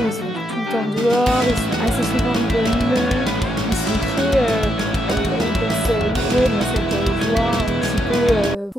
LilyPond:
<<
  \new Staff \with { instrumentName = "Lead electric guitar" } { \time 4/4 \key a \major \tempo 4 = 197 a'8 fis'8 e'8 g'2 r8 | <fis' fis''>8 <e' e''>4 <fis' fis''>8 <e' e''>8. <e' e''>8. <cis' cis''>8 | <e' e''>8 <e' e''>4 <cis' cis''>4 <b b'>8 <cis' cis''>8. r16 | <fis' fis''>8 <e' e''>8 <e' e''>8 <fis' fis''>8 <e' e''>8. <e' e''>8. <cis' cis''>8 |
<e' e''>8 <fis' fis''>4 <e' e''>4 <e' e''>8 <e' e''>8. r16 | <fis' fis''>8 <e' e''>4 <fis' fis''>8 <e' e''>8. <e' e''>8. <cis' cis''>8 | <e' e''>8 <e' e''>4 <cis' cis''>4 <b b'>8 <cis' cis''>8. r16 | }
  \new Staff \with { instrumentName = "Overdriven electric guitar" } { \clef bass \time 4/4 \key a \major <a, e>8 <a, e>8 <a, e>8 <a, e>8 <g, d g>8 <g, d>8 <g, d>8 <g, d>8 | <a, e a cis' e'>2 <a, e a cis' e'>2 | <a, e a cis' e'>2 <a, e a cis' e'>2 | <a, e a cis' e'>2 <a, e a cis' e'>2 |
<a, e a cis' e'>2 <a, e a cis' e'>2 | <e gis b e'>2 <e gis b e'>2 | <e gis b e'>2 <e gis b e'>2 | }
  \new Staff \with { instrumentName = "Picked electric bass" } { \clef bass \time 4/4 \key a \major r1 | a,,8 a,,8 a,,8 e,8 a,,8 a,,8 a,,8 a,,8 | a,,8 a,,8 a,,8 e,8 a,,8 a,,8 a,,8 a,,8 | a,,8 a,,8 a,,8 e,8 a,,8 a,,8 a,,8 a,,8 |
a,,8 a,,8 a,,8 e,8 a,,8 a,,8 a,,8 fis,,8 | e,,8 e,,8 e,,8 b,,8 e,,8 e,,8 e,,8 e,,8 | e,,8 e,,8 e,,8 b,,8 e,,8 e,,8 e,,8 e,,8 | }
  \new DrumStaff \with { instrumentName = "Drums" } \drummode { \time 4/4 r4 r4 r4 sn8 sn8 | <cymc bd>8 sn16 bd16 <bd cymr>8 sn8 <bd cymr>8 sn8 <bd cymr>8 sn8 | <bd cymr>8 sn16 bd16 <bd cymr>8 sn8 <bd cymr>8 sn8 <bd cymr>8 sn8 | <cymc bd>8 sn16 bd16 <bd cymr>8 sn8 <bd cymr>8 sn8 <bd cymr>8 sn8 |
<bd cymr>8 sn16 bd16 <bd cymr>8 sn8 <bd cymr>8 sn8 <bd sn>8 tomfh8 | <cymc bd>8 sn16 bd16 <bd cymr>8 sn8 <bd cymr>8 sn8 <bd cymr>8 sn8 | <bd cymr>8 sn16 bd16 <bd cymr>8 sn8 <bd cymr>8 sn8 <bd cymr>8 sn8 | }
>>